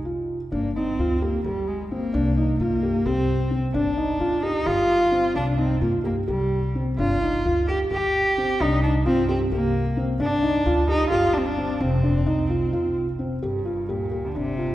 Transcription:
Already playing: upright bass F1
0.05 felt piano F4
0.51 upright bass G1, cello A#3, felt piano D4
0.76 cello C4, felt piano D#4
0.99 upright bass D2, felt piano F4
1.22 cello A#3, felt piano G4
1.44 upright bass G1, cello G3, felt piano G4
1.68 cello G#3
1.91 cello A#3, felt piano C4
2.14 upright bass C2, felt piano D4
2.37 felt piano D#4
2.59 upright bass G2, cello A#3, felt piano F4
2.83 felt piano G4
3.06 upright bass C2, cello C4, felt piano G4
3.51 felt piano C4
3.74 upright bass G1, cello D4, felt piano D4
3.97 felt piano D#4
4.20 upright bass D2, felt piano F4
4.43 cello D#4, felt piano G4
4.66 upright bass G1, cello F4, felt piano G4
5.12 felt piano C4
5.35 upright bass C2, felt piano D4, cello D4
5.58 cello C4, felt piano D#4
5.81 upright bass G2, cello A#3, felt piano F4
6.04 cello A#3, felt piano G4
6.28 upright bass C2, cello G3, felt piano G4
6.75 felt piano C4
6.99 upright bass G1, felt piano D4, cello F4
7.22 felt piano D#4
7.45 upright bass D2, felt piano F4
7.68 cello G4, felt piano G4
7.90 upright bass G1, felt piano G4, cello G4
8.38 felt piano C4
8.60 upright bass C2, felt piano D4, cello D#4
8.83 cello D4, felt piano D#4
9.06 upright bass G2, cello C4, felt piano F4
9.28 cello C4, felt piano G4
9.52 upright bass C2, cello A#3, felt piano G4
9.97 felt piano C4
10.20 upright bass G1, felt piano D4, cello D4
10.43 felt piano D#4
10.66 upright bass D2, felt piano F4
10.89 cello D#4, felt piano G4
11.11 upright bass G1, cello F4, felt piano G4
11.34 cello D4
11.38 cello C4
11.46 cello D4
11.57 felt piano C4
11.80 upright bass F1, cello C4, felt piano C4
12.03 felt piano D4
12.26 upright bass C2, felt piano D#4
12.50 felt piano F4
12.73 upright bass F1, felt piano F4
13.19 felt piano C4
13.42 upright bass G1, cello G2, felt piano G4
13.65 felt piano F4
13.89 upright bass D2, cello A#2, felt piano G4
14.11 felt piano G4
14.27 cello D3
14.35 upright bass G1, cello C3, felt piano D4
14.58 felt piano F4

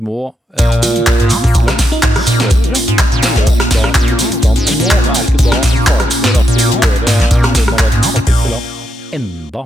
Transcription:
0.58 acid bass A#2, analog synth pad A#2 A#3 C#4 F4, kick, closed hi-hat, tambourine, maracas
0.72 closed hi-hat, maracas
0.83 acid bass A#3, fm electric piano F4, open hi-hat, tambourine, maracas
0.96 acid bass C#3, closed hi-hat, maracas
1.06 kick, snare, clap, closed hi-hat, tambourine, maracas
1.19 acid bass G#2, closed hi-hat, maracas
1.30 acid bass A#3, open hi-hat, tambourine, maracas
1.44 acid bass A#2, kick, closed hi-hat, maracas
1.54 kick, closed hi-hat, tambourine, maracas
1.67 acid bass A#3, cross-stick, snare, closed hi-hat, maracas
1.79 acid bass C#3, kick, snare, open hi-hat, tambourine, maracas
1.92 fm electric piano D#4, maracas
2.02 acid bass G#2, fm electric piano D#4, kick, snare, clap, closed hi-hat, tambourine, maracas
2.15 acid bass A#3, cross-stick, closed hi-hat, maracas
2.27 acid bass A#2, open hi-hat, tambourine, maracas
2.40 snare, closed hi-hat, maracas
2.50 acid bass A#3, kick, closed hi-hat, tambourine, maracas
2.64 acid bass C#3, closed hi-hat, maracas
2.75 open hi-hat, tambourine, maracas
2.87 acid bass G#2, closed hi-hat, maracas
2.99 acid bass A#3, kick, snare, clap, closed hi-hat, tambourine, maracas
3.12 acid bass A#2, closed hi-hat, maracas
3.23 snare, open hi-hat, tambourine, maracas
3.36 acid bass A#3, kick, snare, closed hi-hat, maracas
3.46 acid bass C#3, kick, closed hi-hat, tambourine, maracas
3.60 cross-stick, snare, closed hi-hat, maracas
3.71 acid bass G#2, kick, snare, open hi-hat, tambourine, maracas
3.84 acid bass A#3, cross-stick, maracas
3.94 acid bass A#2, kick, snare, clap, closed hi-hat, tambourine, maracas
4.07 snare, closed hi-hat, maracas
4.19 acid bass A#3, open hi-hat, tambourine, maracas
4.31 acid bass C#3, closed hi-hat, maracas
4.43 kick, closed hi-hat, tambourine, maracas
4.55 acid bass G#2, closed hi-hat, maracas
4.67 acid bass A#3, open hi-hat, tambourine, maracas
4.80 acid bass A#2, closed hi-hat, maracas
4.90 kick, snare, clap, closed hi-hat, tambourine, maracas
5.04 acid bass A#3, closed hi-hat, maracas
5.14 acid bass C#3, open hi-hat, tambourine, maracas
5.28 kick, closed hi-hat, maracas
5.38 acid bass G#2, kick, closed hi-hat, tambourine, maracas
5.52 acid bass A#3, cross-stick, snare, closed hi-hat, maracas
5.63 acid bass A#2, kick, snare, open hi-hat, tambourine, maracas
5.76 maracas
5.86 acid bass A#3, kick, snare, clap, closed hi-hat, tambourine, maracas
6.00 acid bass C#3, cross-stick, closed hi-hat, maracas
6.11 open hi-hat, tambourine, maracas
6.24 acid bass G#2, snare, closed hi-hat, maracas
6.35 acid bass A#3, kick, closed hi-hat, tambourine, maracas
6.48 acid bass A#2, closed hi-hat, maracas
6.58 open hi-hat, tambourine, maracas
6.71 acid bass A#3, closed hi-hat, maracas
6.82 acid bass C#3, kick, snare, clap, closed hi-hat, tambourine, maracas
6.96 closed hi-hat, maracas
7.07 acid bass G#2, snare, open hi-hat, tambourine, maracas
7.20 acid bass A#3, kick, snare, closed hi-hat, maracas
7.31 acid bass A#2, kick, closed hi-hat, tambourine, maracas
7.43 cross-stick, snare, closed hi-hat, maracas
7.55 acid bass A#3, kick, snare, open hi-hat, tambourine, maracas
7.68 acid bass C#3, cross-stick, maracas
7.78 kick, snare, clap, closed hi-hat, tambourine, maracas
7.92 acid bass G#2, snare, closed hi-hat, maracas
8.03 acid bass A#3, open hi-hat, tambourine, maracas
8.16 acid bass A#2, closed hi-hat, maracas
8.27 acid bass A#2, kick, crash

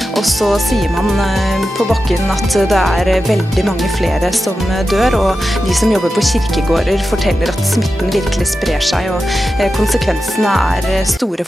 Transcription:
Already playing: string section D3 G3 E4, synth keys G3 E4 B4 E5, flute G5
0.01 snare, open hi-hat, high bongo, low bongo, shaker
0.16 snare, shaker
0.25 log drum bass A1, string section C3 A3 G4, synth keys A3 E4, synth pluck A4 C5 G5, flute A5, kick, crash, low conga
0.29 synth keys G4 C5
0.43 shaker
0.55 flute A5, open hi-hat, shaker
0.69 log drum bass G1, synth pluck A4 C5 G5, shaker
0.82 kick, high bongo, shaker
0.97 cross-stick, high bongo, shaker
1.09 log drum bass A1, synth pluck A4 C5 G5, open hi-hat, shaker
1.24 cross-stick, low bongo, shaker
1.35 synth pluck A4 C5 G5, flute C6, kick, low conga, shaker
1.51 shaker
1.63 cross-stick, open hi-hat, low bongo, shaker
1.78 synth pluck A4 C5 G5, shaker
1.90 flute A5, kick, high bongo, low conga, shaker
2.05 log drum bass A1, shaker
2.17 log drum bass G1, flute G5, open hi-hat, low bongo, shaker
2.32 shaker
2.42 log drum bass A1, string section E3, synth keys A3 E4 G4, synth pluck A4 E5 G5, kick, low conga, shaker
2.47 synth keys C5
2.59 shaker
2.71 open hi-hat, shaker
2.86 log drum bass A1, synth pluck A4 E5 G5, shaker
2.98 kick, high bongo, shaker
3.13 cross-stick, high bongo, shaker
3.25 log drum bass A2, synth pluck A4 E5 G5, open hi-hat, shaker
3.40 cross-stick, low bongo, shaker
3.52 log drum bass A1, synth pluck A4 E5 G5, kick, low conga, shaker
3.67 cross-stick, shaker
3.78 synth keys A3 E4 G4 B4, flute A5, snare, open hi-hat, low bongo, shaker
3.88 synth keys C5
3.94 log drum bass A1, synth pluck A4 E5 G5, cross-stick, shaker
4.06 kick, high bongo, low conga, shaker
4.21 shaker
4.33 synth pluck A4 E5 G5, snare, open hi-hat, low bongo, shaker
4.48 shaker
4.58 log drum bass G1, string section B2 A3 F4, synth keys G3 F4 A4, synth pluck A4 B4 F5, flute B5, kick, low conga, shaker
4.64 synth keys B4
4.75 shaker
4.87 flute D6, open hi-hat, shaker
5.02 log drum bass F1, synth pluck A4 B4 F5, shaker
5.14 kick, high bongo, shaker
5.29 cross-stick, high bongo, shaker
5.41 log drum bass A1, synth pluck A4 B4 F5, open hi-hat, shaker
5.56 cross-stick, low bongo, shaker
5.68 synth pluck A4 B4 F5, flute B5, kick, low conga, shaker
5.83 shaker
5.95 flute B5, cross-stick, open hi-hat, low bongo, shaker
6.10 synth pluck A4 B4 F5, shaker
6.22 flute A5, kick, high bongo, low conga, shaker
6.37 log drum bass A1, shaker
6.47 log drum bass G1, string section D3 G3 E4, synth keys F3 E4 B4, flute G5, open hi-hat, low bongo, shaker
6.53 synth keys G3 D5
6.64 shaker
6.76 log drum bass G1, synth pluck G4 D5 E5, kick, low conga, shaker
6.91 shaker
7.04 open hi-hat, shaker
7.18 log drum bass G1, synth pluck G4 D5 E5, low bongo, shaker
7.31 kick, high bongo, shaker
7.46 cross-stick, snare, high bongo, shaker
7.57 log drum bass G2, synth pluck G4 D5 E5, open hi-hat, shaker
7.72 cross-stick, low bongo, shaker
7.84 log drum bass G1, synth pluck G4 D5 E5, kick, low conga, shaker
7.99 cross-stick, shaker
8.12 flute B4, snare, open hi-hat, low bongo, shaker
8.26 log drum bass G1, synth pluck G4 D5 E5, cross-stick, shaker
8.39 log drum bass A1, flute D5, kick, high bongo, low conga, shaker
8.54 shaker
8.65 log drum bass G1, synth pluck G4 D5 E5, snare, open hi-hat, low bongo, shaker
8.81 shaker
8.90 log drum bass A1, string section C3 A3 G4, synth keys A3 E4 G4, synth pluck G4 A4 C5, kick, low conga, shaker
8.95 synth keys C5, flute E5
9.08 shaker
9.20 flute G5, open hi-hat, shaker
9.35 log drum bass G1, synth pluck G4 A4 C5, shaker
9.47 kick, high bongo, shaker
9.62 cross-stick, high bongo, shaker
9.74 log drum bass A1, synth pluck G4 A4 C5, flute A5, open hi-hat, shaker
9.89 cross-stick, low bongo, shaker
10.01 synth pluck G4 A4 C5, kick, low conga, shaker
10.16 shaker
10.28 flute A5, cross-stick, open hi-hat, low bongo, shaker
10.43 synth pluck G4 A4 C5, shaker
10.55 kick, high bongo, low conga, shaker
10.70 log drum bass A1, shaker
10.82 log drum bass G1, flute E5, open hi-hat, low bongo, shaker
10.97 shaker
11.06 log drum bass A1, synth keys E3 A3, string section E3, synth pluck E4 G4 A4, kick, low conga, shaker
11.10 synth keys G4 C5, flute F5

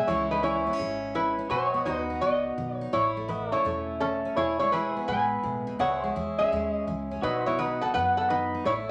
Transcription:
0.07 upright bass C#2, steel-string acoustic guitar C#3 E3 G#3 C#4 E4, resonator guitar played with a steel bar E4 C#5
0.31 steel-string acoustic guitar G#3, resonator guitar played with a steel bar D#4 B4
0.43 steel-string acoustic guitar E3 E4, resonator guitar played with a steel bar E4 C#5, pedal steel guitar B4 E5 G#5
0.67 steel-string acoustic guitar B3, pedal steel guitar C#5
0.73 steel-string acoustic guitar C#4
0.79 upright bass G#1, steel-string acoustic guitar G#2 G#3
1.15 steel-string acoustic guitar E3, resonator guitar played with a steel bar E4 B4
1.39 steel-string acoustic guitar C#4
1.50 upright bass B1, steel-string acoustic guitar B2 F#4, resonator guitar played with a steel bar F#4 C#5, pedal steel guitar C#5 E5 G#5
1.71 steel-string acoustic guitar B3, pedal steel guitar B4 D#5
1.77 pedal steel guitar F#5
1.85 upright bass D#2, steel-string acoustic guitar D#3 F#4, resonator guitar played with a steel bar D#4 B4
2.10 steel-string acoustic guitar D#4
2.21 upright bass C#2, steel-string acoustic guitar F#2 B3, resonator guitar played with a steel bar F#4 D#5
2.58 upright bass B1, steel-string acoustic guitar D#3
2.76 resonator guitar played with a steel bar C#5
2.81 steel-string acoustic guitar D#4
2.93 upright bass A1, steel-string acoustic guitar A2 E4, resonator guitar played with a steel bar E4 C#5
3.17 steel-string acoustic guitar A3
3.28 steel-string acoustic guitar E3 E4, pedal steel guitar B4 D#5 F#5
3.52 steel-string acoustic guitar C#4, resonator guitar played with a steel bar E4 C#5, pedal steel guitar A4 C#5 E5
3.65 upright bass E1, steel-string acoustic guitar E2 A3
4.00 steel-string acoustic guitar E3, resonator guitar played with a steel bar C#4 A4
4.25 steel-string acoustic guitar C#4
4.37 upright bass E1, steel-string acoustic guitar E2 G#4, resonator guitar played with a steel bar E4 C#5
4.59 steel-string acoustic guitar G#3, resonator guitar played with a steel bar E4 C#5
4.72 steel-string acoustic guitar E3 G#4, resonator guitar played with a steel bar E4 B4, pedal steel guitar G#4 C#5 E5
4.97 steel-string acoustic guitar B3, pedal steel guitar B4
5.08 upright bass A1, steel-string acoustic guitar B2 G#3, resonator guitar played with a steel bar B4 G#5
5.43 upright bass B1, steel-string acoustic guitar A2
5.67 steel-string acoustic guitar B2
5.79 upright bass C#2, steel-string acoustic guitar C#3 E4, pedal steel guitar G#4 B4 E5, resonator guitar played with a steel bar C#5 F#5
6.04 steel-string acoustic guitar G#3, pedal steel guitar C#5
6.16 upright bass E2, steel-string acoustic guitar E3 E4
6.38 steel-string acoustic guitar C#4, resonator guitar played with a steel bar G#4 E5
6.51 upright bass D#2, steel-string acoustic guitar G#2 G#3
6.71 resonator guitar played with a steel bar D#5
6.87 upright bass C#2, steel-string acoustic guitar E3
7.11 steel-string acoustic guitar C#4
7.22 upright bass B1, steel-string acoustic guitar B2 F#4, resonator guitar played with a steel bar D#4 B4, pedal steel guitar F#4 C#5 E5
7.45 steel-string acoustic guitar B3, resonator guitar played with a steel bar E4 C#5, pedal steel guitar B4 D#5
7.59 steel-string acoustic guitar D#3 F#4, resonator guitar played with a steel bar D#4 B4
7.81 steel-string acoustic guitar D#4, resonator guitar played with a steel bar A4 F#5
7.94 steel-string acoustic guitar F#2 B3, upright bass F#2, resonator guitar played with a steel bar B4 F#5
8.17 resonator guitar played with a steel bar A4 F#5
8.30 steel-string acoustic guitar D#3, resonator guitar played with a steel bar D#4 B4
8.54 steel-string acoustic guitar D#4
8.65 upright bass A1, steel-string acoustic guitar A2 E4, pedal steel guitar A3 C#5 E5, resonator guitar played with a steel bar E4 C#5

